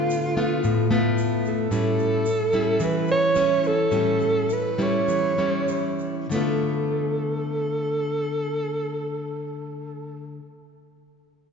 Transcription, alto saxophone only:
0.00 1.19 F4 medium
1.48 2.85 A4 medium
2.84 3.09 B4 medium
3.11 3.69 C#5 loud
3.67 4.55 A4 medium
4.53 4.84 B4 medium
4.82 6.02 C#5 medium
6.33 10.39 A4 medium

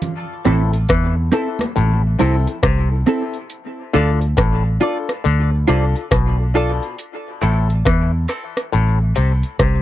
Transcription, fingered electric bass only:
0.47 0.86 A1 medium
0.90 1.29 E2 medium
1.78 2.16 A1 loud
2.21 2.45 C2 medium
2.64 3.03 C2 medium
3.95 4.34 D2 medium
4.39 4.77 A1 medium
5.26 5.65 D2 medium
5.69 5.93 C2 medium
6.12 6.79 B1 medium
7.43 7.82 A1 loud
7.87 8.26 E2 medium
8.74 9.13 A1 loud
9.18 9.42 C2 medium
9.60 9.81 C2 medium

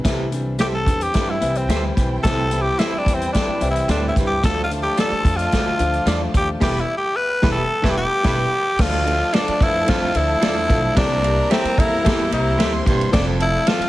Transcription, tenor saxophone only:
0.61 0.67 G4 loud
0.74 1.04 A4 loud
1.02 1.31 G4 medium
1.30 1.58 E4 medium
1.57 1.84 C4 medium
2.23 2.63 A4 loud
2.62 2.81 G4 medium
2.79 3.00 E4 medium
2.98 3.16 D4 medium
3.14 3.32 C4 medium
3.33 3.67 D4 medium
3.71 3.88 E4 medium
3.90 4.06 D4 medium
4.08 4.16 E4 medium
4.27 4.43 G4 medium
4.45 4.61 A4 loud
4.64 4.71 F4 medium
4.83 4.98 G4 loud
5.00 5.38 A4 loud
5.36 6.17 F4 loud
6.37 6.49 G4 loud
6.63 6.82 G4 loud
6.80 6.97 E4 loud
6.97 7.18 G4 loud
7.16 7.51 B4 loud
7.52 7.92 A4 loud
7.90 7.97 G4 loud
7.98 8.83 G4 loud
8.81 9.35 F4 loud
9.34 9.64 D4 loud
9.63 9.91 E4 loud
9.90 10.18 F4 loud
10.17 10.97 E4 loud
10.98 11.53 D4 loud
11.52 11.81 C4 loud
11.79 12.33 E4 loud
12.34 12.83 E4 medium
13.13 13.25 D4 medium
13.42 13.70 E4 loud
13.68 13.88 F4 loud

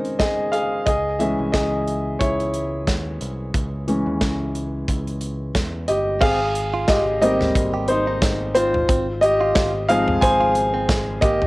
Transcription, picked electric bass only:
0.87 1.35 C#2 medium
1.39 1.52 C2 medium
1.54 2.17 C#2 medium
2.21 2.87 C#2 medium
2.87 3.18 D#2 medium
3.21 3.52 C2 medium
3.54 4.03 C#2 medium
4.06 4.20 D#2 medium
4.21 4.84 C#2 medium
4.88 5.51 C#2 medium
5.55 5.86 E2 medium
5.89 6.20 G1 medium
6.22 6.84 G#1 loud
6.88 7.51 G#1 loud
7.56 8.85 G#1 loud
8.89 9.52 G#1 loud
9.56 10.18 G#1 loud
10.23 11.18 G#1 loud
11.23 11.47 G#1 medium

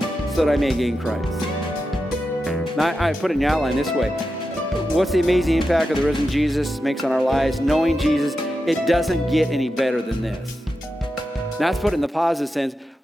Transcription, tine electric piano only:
0.00 0.35 A3 medium
0.00 0.36 D4 medium
0.00 0.72 D#4 medium
0.00 0.37 G4 medium
0.00 0.38 B4 medium
0.35 0.61 A3 medium
0.35 0.61 D4 medium
0.35 0.62 F#4 medium
0.35 0.62 G4 medium
0.35 0.62 B4 medium
1.05 1.48 A3 medium
1.05 1.48 D4 medium
1.05 1.48 F#4 medium
1.05 1.49 G4 medium
1.05 1.49 B4 medium
3.49 3.75 A3 medium
3.49 3.75 C4 medium
3.49 3.76 E4 medium
3.49 3.76 G4 medium
3.49 3.76 B4 medium
4.88 5.31 A3 medium
4.88 5.32 D4 medium
4.88 5.32 E4 medium
4.88 5.33 F#4 medium
4.88 5.33 C5 medium
6.63 6.89 A3 medium
6.63 6.89 C4 medium
6.63 6.89 E4 medium
6.63 6.90 G4 medium
6.63 6.90 B4 medium
7.32 8.31 A3 medium
7.32 8.32 C4 medium
7.32 8.32 E4 medium
7.32 8.33 G4 medium
7.32 8.33 B4 medium
8.37 8.63 A3 medium
8.37 8.64 C4 medium
8.37 8.64 E4 medium
8.37 8.65 G4 medium
8.37 8.65 D5 medium
9.07 9.33 A3 medium
9.07 9.33 B3 medium
9.07 9.34 D#4 medium
9.07 9.34 F#4 medium
9.07 9.35 B4 medium
10.83 11.01 D#5 soft
10.83 11.01 F#5 medium
11.02 11.17 B4 medium
11.02 11.17 D#5 medium
11.18 11.36 B4 medium
11.38 11.52 B4 medium
11.38 11.52 D#5 medium
11.53 11.71 B4 medium
11.73 12.05 F#4 medium
11.73 12.05 A4 medium

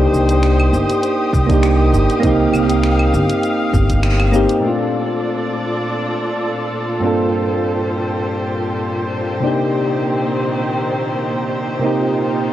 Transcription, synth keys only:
0.00 1.44 A#3 medium
0.00 1.45 D4 medium
0.00 1.46 D#4 medium
0.00 1.48 G4 loud
1.47 2.19 A#3 medium
1.47 2.20 D4 medium
1.51 2.21 D#4 medium
1.51 2.22 G4 medium
2.20 4.28 A#3 loud
2.20 4.29 C4 medium
2.24 4.31 D#4 medium
2.24 4.32 G4 loud
4.32 4.59 A#3 medium
4.32 4.60 C4 medium
4.32 4.61 D#4 medium
4.32 4.61 G4 loud
4.60 6.98 A#2 medium
4.60 7.00 A3 medium
4.60 7.00 C4 medium
4.66 7.01 D4 medium
4.66 7.02 F4 medium
7.00 9.38 G2 medium
7.00 9.39 A#3 medium
7.00 9.40 C4 medium
7.04 9.40 D4 medium
7.04 9.41 F4 medium
7.04 9.42 A4 medium
9.40 11.78 C3 medium
9.40 11.79 A#3 medium
9.40 11.80 D4 medium
9.45 11.81 D#4 medium
9.45 11.82 G4 medium
11.79 12.53 C3 medium
11.79 12.53 A#3 medium
11.79 12.53 C4 medium
11.84 12.53 D#4 medium
11.84 12.53 G4 medium

